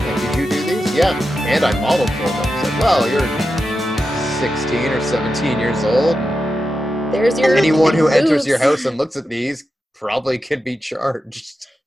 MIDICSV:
0, 0, Header, 1, 5, 480
1, 0, Start_track
1, 0, Key_signature, 2, "major"
1, 0, Tempo, 348028
1, 1422, Time_signature, 4, 2, 24, 8
1, 2871, Tempo, 373599
1, 4791, Tempo, 406780
1, 13203, End_track
2, 0, Start_track
2, 0, Title_t, "Lead electric guitar"
2, 0, Program_c, 0, 29
2, 0, Note_on_c, 0, 66, 67
2, 8, Note_on_c, 0, 71, 68
2, 203, Note_off_c, 0, 66, 0
2, 219, Note_on_c, 0, 66, 96
2, 228, Note_off_c, 0, 71, 0
2, 1612, Note_off_c, 0, 66, 0
2, 1887, Note_on_c, 0, 81, 109
2, 2127, Note_off_c, 0, 81, 0
2, 2140, Note_on_c, 0, 74, 89
2, 2374, Note_off_c, 0, 74, 0
2, 2382, Note_on_c, 0, 77, 87
2, 2618, Note_off_c, 0, 77, 0
2, 2618, Note_on_c, 0, 81, 94
2, 2859, Note_off_c, 0, 81, 0
2, 2878, Note_on_c, 0, 74, 75
2, 3092, Note_off_c, 0, 74, 0
2, 3097, Note_on_c, 0, 77, 81
2, 3325, Note_off_c, 0, 77, 0
2, 3325, Note_on_c, 0, 81, 106
2, 3557, Note_off_c, 0, 81, 0
2, 3577, Note_on_c, 0, 74, 88
2, 3793, Note_off_c, 0, 74, 0
2, 3798, Note_on_c, 0, 77, 86
2, 4036, Note_off_c, 0, 77, 0
2, 4062, Note_on_c, 0, 81, 93
2, 4292, Note_off_c, 0, 81, 0
2, 4311, Note_on_c, 0, 74, 81
2, 4541, Note_off_c, 0, 74, 0
2, 4563, Note_on_c, 0, 77, 85
2, 4783, Note_off_c, 0, 77, 0
2, 4788, Note_on_c, 0, 74, 88
2, 5247, Note_off_c, 0, 74, 0
2, 13203, End_track
3, 0, Start_track
3, 0, Title_t, "Overdriven electric guitar"
3, 0, Program_c, 1, 29
3, 0, Note_on_c, 1, 50, 110
3, 465, Note_off_c, 1, 50, 0
3, 1416, Note_on_c, 1, 50, 100
3, 1634, Note_off_c, 1, 50, 0
3, 1651, Note_on_c, 1, 50, 65
3, 1847, Note_off_c, 1, 50, 0
3, 1888, Note_on_c, 1, 50, 76
3, 2086, Note_off_c, 1, 50, 0
3, 2124, Note_on_c, 1, 54, 91
3, 2367, Note_off_c, 1, 54, 0
3, 2377, Note_on_c, 1, 50, 70
3, 2574, Note_off_c, 1, 50, 0
3, 2609, Note_on_c, 1, 50, 64
3, 2813, Note_off_c, 1, 50, 0
3, 2864, Note_on_c, 1, 50, 94
3, 3324, Note_off_c, 1, 50, 0
3, 3326, Note_on_c, 1, 60, 93
3, 3558, Note_off_c, 1, 60, 0
3, 3562, Note_on_c, 1, 50, 84
3, 3792, Note_on_c, 1, 55, 106
3, 3796, Note_off_c, 1, 50, 0
3, 4277, Note_off_c, 1, 55, 0
3, 4290, Note_on_c, 1, 50, 104
3, 4531, Note_off_c, 1, 50, 0
3, 4538, Note_on_c, 1, 52, 93
3, 4782, Note_off_c, 1, 52, 0
3, 4788, Note_on_c, 1, 57, 90
3, 5244, Note_on_c, 1, 50, 86
3, 5254, Note_off_c, 1, 57, 0
3, 5260, Note_on_c, 1, 54, 94
3, 5275, Note_on_c, 1, 57, 86
3, 5292, Note_on_c, 1, 62, 102
3, 10229, Note_off_c, 1, 50, 0
3, 10245, Note_off_c, 1, 54, 0
3, 10260, Note_off_c, 1, 57, 0
3, 10277, Note_off_c, 1, 62, 0
3, 13203, End_track
4, 0, Start_track
4, 0, Title_t, "Picked electric bass"
4, 0, Program_c, 2, 34
4, 0, Note_on_c, 2, 38, 89
4, 433, Note_off_c, 2, 38, 0
4, 1412, Note_on_c, 2, 38, 98
4, 1631, Note_off_c, 2, 38, 0
4, 1639, Note_on_c, 2, 38, 71
4, 1872, Note_off_c, 2, 38, 0
4, 1901, Note_on_c, 2, 38, 75
4, 2116, Note_off_c, 2, 38, 0
4, 2124, Note_on_c, 2, 42, 92
4, 2356, Note_off_c, 2, 42, 0
4, 2372, Note_on_c, 2, 38, 67
4, 2586, Note_off_c, 2, 38, 0
4, 2595, Note_on_c, 2, 38, 78
4, 2837, Note_off_c, 2, 38, 0
4, 2861, Note_on_c, 2, 38, 90
4, 3297, Note_off_c, 2, 38, 0
4, 3337, Note_on_c, 2, 48, 90
4, 3554, Note_off_c, 2, 48, 0
4, 3570, Note_on_c, 2, 38, 88
4, 3791, Note_off_c, 2, 38, 0
4, 3807, Note_on_c, 2, 43, 80
4, 4257, Note_off_c, 2, 43, 0
4, 4302, Note_on_c, 2, 38, 89
4, 4527, Note_off_c, 2, 38, 0
4, 4537, Note_on_c, 2, 40, 91
4, 4771, Note_off_c, 2, 40, 0
4, 4798, Note_on_c, 2, 45, 92
4, 5234, Note_off_c, 2, 45, 0
4, 5268, Note_on_c, 2, 38, 86
4, 10205, Note_off_c, 2, 38, 0
4, 13203, End_track
5, 0, Start_track
5, 0, Title_t, "Drums"
5, 234, Note_on_c, 9, 38, 103
5, 372, Note_off_c, 9, 38, 0
5, 463, Note_on_c, 9, 36, 95
5, 464, Note_on_c, 9, 46, 54
5, 601, Note_off_c, 9, 36, 0
5, 602, Note_off_c, 9, 46, 0
5, 701, Note_on_c, 9, 38, 121
5, 839, Note_off_c, 9, 38, 0
5, 938, Note_on_c, 9, 46, 57
5, 1076, Note_off_c, 9, 46, 0
5, 1180, Note_on_c, 9, 38, 105
5, 1318, Note_off_c, 9, 38, 0
5, 1409, Note_on_c, 9, 46, 52
5, 1412, Note_on_c, 9, 36, 95
5, 1547, Note_off_c, 9, 46, 0
5, 1550, Note_off_c, 9, 36, 0
5, 1660, Note_on_c, 9, 38, 105
5, 1798, Note_off_c, 9, 38, 0
5, 1896, Note_on_c, 9, 46, 54
5, 2034, Note_off_c, 9, 46, 0
5, 2140, Note_on_c, 9, 38, 107
5, 2278, Note_off_c, 9, 38, 0
5, 2372, Note_on_c, 9, 36, 83
5, 2373, Note_on_c, 9, 46, 47
5, 2510, Note_off_c, 9, 36, 0
5, 2511, Note_off_c, 9, 46, 0
5, 2617, Note_on_c, 9, 38, 110
5, 2755, Note_off_c, 9, 38, 0
5, 2861, Note_on_c, 9, 36, 89
5, 2862, Note_on_c, 9, 46, 49
5, 2991, Note_off_c, 9, 36, 0
5, 2991, Note_off_c, 9, 46, 0
5, 3101, Note_on_c, 9, 38, 104
5, 3230, Note_off_c, 9, 38, 0
5, 3331, Note_on_c, 9, 36, 94
5, 3335, Note_on_c, 9, 46, 53
5, 3459, Note_off_c, 9, 36, 0
5, 3463, Note_off_c, 9, 46, 0
5, 3579, Note_on_c, 9, 38, 93
5, 3708, Note_off_c, 9, 38, 0
5, 3811, Note_on_c, 9, 36, 113
5, 3820, Note_on_c, 9, 46, 61
5, 3940, Note_off_c, 9, 36, 0
5, 3948, Note_off_c, 9, 46, 0
5, 4058, Note_on_c, 9, 38, 107
5, 4186, Note_off_c, 9, 38, 0
5, 4300, Note_on_c, 9, 36, 85
5, 4308, Note_on_c, 9, 46, 53
5, 4428, Note_off_c, 9, 36, 0
5, 4437, Note_off_c, 9, 46, 0
5, 4560, Note_on_c, 9, 38, 108
5, 4688, Note_off_c, 9, 38, 0
5, 4797, Note_on_c, 9, 36, 91
5, 4805, Note_on_c, 9, 46, 57
5, 4915, Note_off_c, 9, 36, 0
5, 4923, Note_off_c, 9, 46, 0
5, 5036, Note_on_c, 9, 38, 49
5, 5154, Note_off_c, 9, 38, 0
5, 5267, Note_on_c, 9, 49, 76
5, 5268, Note_on_c, 9, 36, 97
5, 5385, Note_off_c, 9, 49, 0
5, 5386, Note_off_c, 9, 36, 0
5, 13203, End_track
0, 0, End_of_file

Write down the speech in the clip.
Like, did you do these? Yeah. And I modeled for them. It's like, well, you're 16 or 17 years old, and There's your anyone who enters your house and looks at these probably can be charged.